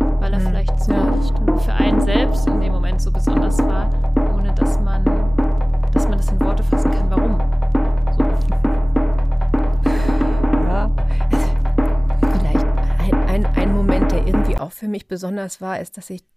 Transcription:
0.00 3.80 D#1 medium
0.00 snare soft
0.00 closed hi-hat medium
0.23 closed hi-hat medium
0.36 closed hi-hat soft
0.46 closed hi-hat medium
0.68 closed hi-hat medium
0.81 closed hi-hat soft
0.90 snare medium
0.90 closed hi-hat medium
0.97 snare medium
0.97 closed hi-hat medium
1.03 snare medium
1.03 closed hi-hat medium
1.08 snare medium
1.08 closed hi-hat medium
1.13 closed hi-hat medium
1.35 closed hi-hat medium
1.48 snare medium
1.58 closed hi-hat medium
1.80 snare medium
1.80 closed hi-hat medium
1.86 snare medium
1.86 closed hi-hat medium
1.93 snare medium
1.93 closed hi-hat medium
1.98 snare medium
1.98 closed hi-hat medium
2.02 closed hi-hat medium
2.15 snare loud
2.15 closed hi-hat medium
2.25 closed hi-hat soft
2.38 closed hi-hat medium
2.47 snare loud
2.47 closed hi-hat medium
2.60 closed hi-hat soft
2.69 closed hi-hat medium
2.92 closed hi-hat medium
3.14 closed hi-hat medium
3.27 snare medium
3.37 snare loud
3.37 closed hi-hat medium
3.59 snare loud
3.59 closed hi-hat medium
3.81 10.96 D#1 medium
3.81 closed hi-hat medium
3.94 closed hi-hat soft
4.04 closed hi-hat medium
4.16 snare soft
4.26 closed hi-hat medium
4.39 closed hi-hat soft
4.49 closed hi-hat medium
4.61 snare soft
4.71 closed hi-hat medium
4.93 closed hi-hat medium
5.06 snare medium
5.16 closed hi-hat medium
5.38 snare soft
5.38 closed hi-hat medium
5.61 closed hi-hat medium
5.74 closed hi-hat soft
5.83 closed hi-hat medium
5.96 snare soft
6.06 closed hi-hat medium
6.28 closed hi-hat medium
6.41 snare soft
6.50 closed hi-hat medium
6.72 snare soft
6.72 open hi-hat medium
6.85 snare medium
6.95 closed hi-hat medium
7.17 snare soft
7.17 closed hi-hat medium
7.40 closed hi-hat medium
7.52 closed hi-hat soft
7.62 closed hi-hat medium
7.75 snare soft
7.84 closed hi-hat medium
7.97 closed hi-hat soft
8.07 closed hi-hat medium
8.20 snare soft
8.29 closed hi-hat medium
8.52 closed hi-hat medium
8.64 snare medium
8.74 closed hi-hat medium
8.96 snare soft
8.96 closed hi-hat medium
9.19 closed hi-hat medium
9.31 closed hi-hat soft
9.41 closed hi-hat medium
9.54 snare soft
9.63 closed hi-hat medium
9.86 snare loud
9.86 closed hi-hat medium
10.08 snare soft
10.08 closed hi-hat medium
10.21 snare loud
10.21 closed hi-hat medium
10.43 snare soft
10.43 closed hi-hat medium
10.53 snare loud
10.53 closed hi-hat medium
10.76 closed hi-hat medium
10.98 14.58 D#1 medium
10.98 closed hi-hat medium
11.11 closed hi-hat soft
11.20 closed hi-hat medium
11.33 snare soft
11.43 closed hi-hat medium
11.56 closed hi-hat soft
11.65 closed hi-hat medium
11.78 snare soft
11.88 closed hi-hat medium
12.10 closed hi-hat medium
12.23 snare medium
12.33 closed hi-hat medium
12.55 snare soft
12.55 closed hi-hat medium
12.77 closed hi-hat medium
12.90 closed hi-hat soft
12.99 closed hi-hat medium
13.12 snare soft
13.22 closed hi-hat medium
13.44 closed hi-hat medium
13.57 snare soft
13.66 closed hi-hat medium
13.89 snare soft
13.89 open hi-hat medium
14.02 snare medium
14.11 closed hi-hat medium
14.34 snare medium
14.34 closed hi-hat medium

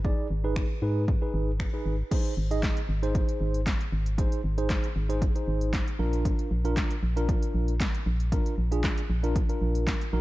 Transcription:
0.00 0.13 G#1 medium
0.05 0.26 D#4 medium
0.05 0.26 G#4 medium
0.05 0.27 D5 medium
0.05 kick loud
0.31 0.65 G#1 medium
0.44 0.65 D#4 medium
0.44 0.65 G#4 medium
0.44 0.66 B4 medium
0.56 finger snap loud
0.56 kick loud
0.82 1.16 G#2 medium
0.82 1.04 D#4 medium
0.82 1.04 G#4 medium
0.82 1.04 B4 medium
1.08 kick loud
1.22 1.50 D#4 medium
1.22 1.50 G#4 medium
1.22 1.50 B4 medium
1.34 1.68 G#1 loud
1.60 finger snap loud
1.60 kick loud
1.73 1.95 D#4 medium
1.73 1.95 G#4 medium
1.73 1.95 B4 medium
1.86 2.03 G#1 medium
2.11 2.33 D#4 medium
2.11 2.33 G#4 medium
2.11 2.33 C5 loud
2.11 kick loud
2.11 closed hi-hat medium
2.11 crash medium
2.25 closed hi-hat soft
2.37 2.72 G#1 loud
2.51 2.79 D#4 medium
2.51 2.79 G#4 medium
2.51 2.80 D#5 medium
2.51 closed hi-hat medium
2.63 kick loud
2.63 snare medium
2.63 clap loud
2.63 closed hi-hat medium
2.77 closed hi-hat soft
2.89 3.23 G#1 loud
3.03 3.59 D#4 medium
3.03 3.60 G#4 medium
3.03 3.60 C5 loud
3.03 closed hi-hat medium
3.15 kick loud
3.15 closed hi-hat medium
3.29 closed hi-hat medium
3.41 3.75 G#1 medium
3.54 closed hi-hat soft
3.67 kick loud
3.67 snare loud
3.67 clap loud
3.67 closed hi-hat medium
3.81 closed hi-hat soft
3.92 4.27 G#1 loud
4.06 closed hi-hat medium
4.18 4.40 D#4 medium
4.18 4.40 G#4 medium
4.18 4.40 C5 loud
4.18 kick loud
4.18 closed hi-hat medium
4.32 closed hi-hat soft
4.44 4.78 G#1 medium
4.58 4.86 D#4 medium
4.58 4.86 G#4 medium
4.58 4.87 C5 medium
4.58 closed hi-hat medium
4.70 kick loud
4.70 snare medium
4.70 clap loud
4.70 closed hi-hat medium
4.84 closed hi-hat soft
4.96 5.30 G#1 loud
5.09 5.23 D#4 medium
5.09 5.23 G#4 medium
5.09 5.23 C5 medium
5.09 closed hi-hat medium
5.22 kick loud
5.22 closed hi-hat medium
5.35 5.85 D#4 medium
5.35 5.85 G#4 medium
5.35 5.85 C5 medium
5.35 closed hi-hat medium
5.48 5.82 G#1 medium
5.61 closed hi-hat soft
5.73 kick loud
5.73 snare loud
5.73 clap loud
5.73 closed hi-hat medium
5.87 closed hi-hat soft
5.99 6.34 A#1 loud
5.99 6.51 D4 medium
5.99 6.51 F4 medium
5.99 6.51 A#4 medium
6.13 closed hi-hat soft
6.25 kick loud
6.25 closed hi-hat medium
6.39 closed hi-hat soft
6.51 6.85 A#1 loud
6.65 6.93 D4 medium
6.65 6.93 F4 medium
6.65 6.93 A#4 loud
6.65 closed hi-hat medium
6.77 kick loud
6.77 snare medium
6.77 clap loud
6.77 closed hi-hat medium
6.91 closed hi-hat medium
7.03 7.37 A#1 loud
7.16 7.73 D4 medium
7.16 7.73 F4 medium
7.16 7.74 A#4 medium
7.16 closed hi-hat medium
7.29 kick loud
7.29 closed hi-hat medium
7.42 closed hi-hat medium
7.55 7.89 A#1 loud
7.68 closed hi-hat medium
7.80 kick loud
7.80 snare loud
7.80 clap loud
7.80 closed hi-hat medium
7.95 closed hi-hat soft
8.06 8.41 A#1 loud
8.20 closed hi-hat medium
8.32 8.54 D4 medium
8.32 8.54 F4 medium
8.32 8.54 A#4 medium
8.32 kick loud
8.32 closed hi-hat medium
8.46 closed hi-hat medium
8.58 8.92 A#1 medium
8.72 9.00 D4 medium
8.72 9.00 F4 medium
8.72 9.00 G#4 medium
8.72 closed hi-hat medium
8.84 kick loud
8.84 snare medium
8.84 clap loud
8.84 closed hi-hat medium
8.98 closed hi-hat soft
9.10 9.44 A#1 loud
9.23 9.37 D4 medium
9.23 9.37 F4 medium
9.23 9.37 A#4 medium
9.23 closed hi-hat medium
9.36 kick loud
9.36 closed hi-hat medium
9.49 9.99 D4 medium
9.49 9.99 F4 medium
9.49 9.99 A#4 medium
9.49 closed hi-hat medium
9.62 9.96 A#1 medium
9.75 closed hi-hat medium
9.87 kick loud
9.87 snare loud
9.87 clap loud
9.87 closed hi-hat medium
10.01 closed hi-hat soft
10.13 10.21 A#1 loud
10.13 10.21 D#4 medium
10.13 10.21 F#4 medium
10.13 10.21 A#4 loud

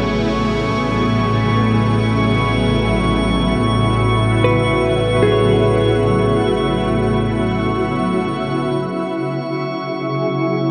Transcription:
0.00 8.78 A1 medium
0.00 8.78 C#3 medium
0.00 8.83 F#3 medium
0.00 8.79 A3 medium
0.00 8.82 B3 medium
0.00 10.70 E4 medium
0.00 3.09 G#4 medium
0.00 0.97 B4 medium
0.00 1.30 C#5 medium
0.00 1.00 E5 soft
0.00 8.81 C#6 medium
2.83 10.70 F#4 medium
4.44 5.26 B4 medium
5.23 8.64 G#4 medium
5.27 8.66 B4 soft
5.32 8.69 C#5 soft
8.79 10.70 C#3 medium
8.79 10.70 A3 medium
8.79 10.70 C#6 medium
8.99 10.70 F#3 medium
9.13 10.70 G#4 medium
9.72 10.70 B3 medium

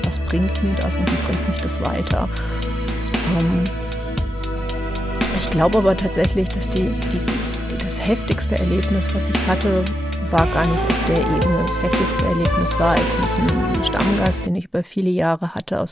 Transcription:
0.00 2.08 D2 medium
0.00 4.14 A3 medium
0.00 2.09 D5 medium
0.00 6.20 E5 medium
0.00 kick loud
0.00 closed hi-hat medium
0.04 2.09 D4 medium
0.04 8.28 E4 medium
0.30 closed hi-hat medium
0.55 closed hi-hat medium
0.81 closed hi-hat medium
1.07 snare loud
1.07 closed hi-hat medium
1.33 snare soft
1.33 closed hi-hat medium
1.59 closed hi-hat medium
1.85 closed hi-hat medium
2.10 4.15 A1 medium
2.10 4.16 B3 medium
2.10 6.21 B4 medium
2.10 kick loud
2.10 closed hi-hat medium
2.37 closed hi-hat medium
2.62 closed hi-hat medium
2.88 snare soft
2.88 closed hi-hat medium
3.14 snare loud
3.14 closed hi-hat medium
3.40 closed hi-hat medium
3.66 closed hi-hat medium
3.92 closed hi-hat medium
4.18 6.22 G1 medium
4.18 6.23 G3 medium
4.18 8.27 B3 medium
4.18 kick loud
4.18 closed hi-hat medium
4.44 closed hi-hat medium
4.69 closed hi-hat medium
4.95 closed hi-hat medium
5.21 snare loud
5.21 closed hi-hat medium
5.47 closed hi-hat medium
5.73 closed hi-hat medium
5.99 closed hi-hat medium
6.24 8.29 A1 medium
6.24 10.34 A3 medium
6.24 8.29 B4 medium
6.24 10.34 E5 medium
6.24 kick loud
6.24 closed hi-hat medium
6.50 closed hi-hat medium
6.76 closed hi-hat medium
7.02 snare soft
7.02 closed hi-hat medium
7.28 snare loud
7.28 closed hi-hat medium
7.54 closed hi-hat medium
7.80 closed hi-hat medium
8.05 closed hi-hat medium
8.31 10.36 D2 medium
8.31 10.36 D4 medium
8.31 10.36 E4 medium
8.31 10.36 D5 medium
8.31 kick loud
8.31 closed hi-hat medium
8.57 closed hi-hat medium
8.83 closed hi-hat medium
9.09 closed hi-hat medium
9.35 snare loud
9.35 closed hi-hat medium
9.61 snare soft
9.61 closed hi-hat medium
9.86 closed hi-hat medium
10.12 closed hi-hat medium
10.38 12.43 A1 medium
10.38 14.47 A3 medium
10.38 14.47 C4 medium
10.38 14.47 E4 medium
10.38 10.79 F#4 loud
10.38 10.74 F#4 medium
10.38 14.47 A4 medium
10.38 14.47 C5 medium
10.38 kick loud
10.38 closed hi-hat loud
10.38 crash loud
10.64 closed hi-hat medium
10.77 11.17 G4 medium
10.77 11.13 G4 medium
10.90 snare loud
10.90 closed hi-hat loud
11.16 11.41 A4 loud
11.16 11.40 A4 loud
11.16 closed hi-hat medium
11.42 12.41 C5 loud
11.42 kick loud
11.42 closed hi-hat loud
11.67 closed hi-hat medium
11.93 snare loud
11.93 closed hi-hat loud
12.19 kick loud
12.19 closed hi-hat medium
12.45 14.47 A1 medium
12.45 12.63 D5 loud
12.45 12.65 D5 loud
12.45 kick loud
12.45 closed hi-hat loud
12.65 12.73 D5 medium
12.65 12.71 D5 medium
12.71 12.95 C5 loud
12.71 12.99 C5 loud
12.71 closed hi-hat medium
12.97 13.21 B4 loud
12.97 13.25 B4 loud
12.97 snare loud
12.97 closed hi-hat loud
13.23 13.47 A4 loud
13.23 13.48 A4 loud
13.23 closed hi-hat medium
13.49 13.76 F#4 medium
13.49 13.73 F#4 loud
13.49 kick loud
13.49 closed hi-hat loud
13.74 14.26 E4 medium
13.74 14.23 E4 medium
13.74 kick medium
13.74 closed hi-hat medium
14.00 snare loud
14.00 closed hi-hat loud
14.26 kick loud
14.26 closed hi-hat medium

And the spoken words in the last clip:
was bringt mir das und wie bringt mich das weiter. Ähm, ich glaube aber tatsächlich, dass die, die, die, die, das heftigste Erlebnis, was ich hatte, war gar nicht auf der Ebene. Das heftigste Erlebnis war, als mich ein Stammgast, den ich über viele Jahre hatte, aus